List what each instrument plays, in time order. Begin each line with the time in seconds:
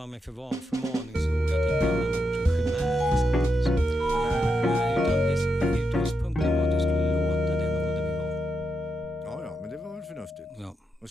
0.51 snare
0.73 snare
0.84 snare
0.94 snare
1.15 upright bass D#2, alto saxophone A#4, kick, open hi-hat
1.47 vibraphone C#5, closed hi-hat
1.68 upright bass C#2, vibraphone D#5, open hi-hat
1.80 upright bass A#1, hollow-body jazz guitar D#3 F#3 C#4 F4, kick, open hi-hat
2.13 cross-stick, closed hi-hat
2.33 open hi-hat
2.45 upright bass E2, alto saxophone B4, kick, open hi-hat
2.66 snare
2.78 upright bass D2, vibraphone F#5, closed hi-hat
2.99 vibraphone G#5, open hi-hat
3.11 upright bass B1, kick, open hi-hat
3.33 hollow-body jazz guitar E3 D4 F#4 G#4
3.44 cross-stick, closed hi-hat
3.65 hollow-body jazz guitar D#3 F#3 C#4 F4
3.77 upright bass D#2, alto saxophone A#4, kick, open hi-hat
4.00 vibraphone B5
4.09 vibraphone G#5, closed hi-hat
4.30 upright bass A#2, vibraphone G5, snare, open hi-hat
4.42 upright bass A#1, vibraphone F#5, kick, open hi-hat
4.63 hollow-body jazz guitar D#3 F#3 C#4 F4, vibraphone G#5
4.75 vibraphone F5, cross-stick, closed hi-hat
4.95 hollow-body jazz guitar D#3 F#3 C#4 F4, vibraphone D#5, muted upright bass stroke
5.07 upright bass F#1, vibraphone C#5, kick, open hi-hat
5.39 closed hi-hat
5.60 hollow-body jazz guitar D#3 F#3 C#4 F4, open hi-hat
5.73 upright bass A#1, kick, open hi-hat
5.94 hollow-body jazz guitar D#3 F#3 C#4 F4
6.05 cross-stick, closed hi-hat
6.36 upright bass D#2, hollow-body jazz guitar D#3, alto saxophone A#4
6.40 hollow-body jazz guitar F#3 C#4, vibraphone D#5
6.48 hollow-body jazz guitar F4